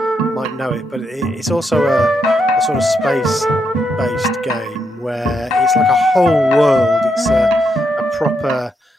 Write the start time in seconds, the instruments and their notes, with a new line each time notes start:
Already playing: shakuhachi A4
0.19 taiko mid, taiko high, high woodblock
0.35 taiko high
0.45 taiko rim, taiko high, high woodblock
0.61 taiko high, high woodblock
0.71 taiko mid, taiko high, high woodblock
0.86 taiko high
0.96 taiko high
1.12 taiko high
1.22 taiko low-mid, taiko high, high woodblock
1.37 taiko high
1.47 taiko low-mid, taiko high
1.62 taiko high, high woodblock
1.72 shakuhachi B4, taiko low-mid, taiko high, high woodblock
1.87 shakuhachi D5, taiko high
1.98 taiko low-mid, taiko high, high woodblock
2.23 shakuhachi E5, taiko rim, taiko high, high woodblock
2.39 shakuhachi F#5, taiko high
2.48 taiko rim, taiko high, high woodblock
2.64 taiko high, high woodblock
2.68 shakuhachi F#5
2.74 shakuhachi E5, taiko low-mid, taiko high, high woodblock
2.89 taiko high
2.99 shakuhachi B4, taiko high
3.14 taiko high
3.24 shakuhachi A4, taiko low-mid, taiko mid, taiko high, high woodblock
3.40 shakuhachi A4, taiko high
3.49 taiko low-mid, taiko mid, taiko high
3.65 taiko high, high woodblock
3.75 shakuhachi B4, taiko low-mid, taiko mid, taiko high, high woodblock
3.90 taiko low-mid, taiko mid
4.00 taiko low-mid, taiko mid, taiko high, high woodblock
4.15 taiko low-mid, taiko mid
4.25 taiko rim, taiko high, high woodblock
4.40 taiko high
4.50 taiko rim, taiko high, high woodblock
4.66 taiko high, high woodblock
4.75 taiko high, high woodblock
4.90 taiko high
5.16 taiko high
5.25 taiko, taiko low-mid, taiko high, high woodblock
5.41 taiko high
5.50 shakuhachi F#5, taiko rim, taiko high
5.66 high woodblock
5.76 taiko low-mid, taiko high, high woodblock
5.91 taiko high
6.01 taiko high, high woodblock
6.26 shakuhachi E5, taiko low-mid, taiko high, high woodblock
6.41 taiko high
6.51 taiko rim, taiko high, high woodblock
6.66 taiko high, high woodblock
6.76 taiko low-mid, taiko high, high woodblock
6.91 taiko high
7.01 taiko high
7.16 taiko high
7.25 shakuhachi E5, taiko, taiko mid, taiko high, high woodblock
7.41 taiko high
7.51 taiko rim, taiko high
7.65 taiko high, high woodblock
7.75 shakuhachi D5, taiko mid, taiko high, high woodblock
7.91 taiko high
8.00 taiko high, high woodblock
8.25 taiko mid, taiko high, high woodblock
8.41 taiko high
8.50 taiko rim, taiko high, high woodblock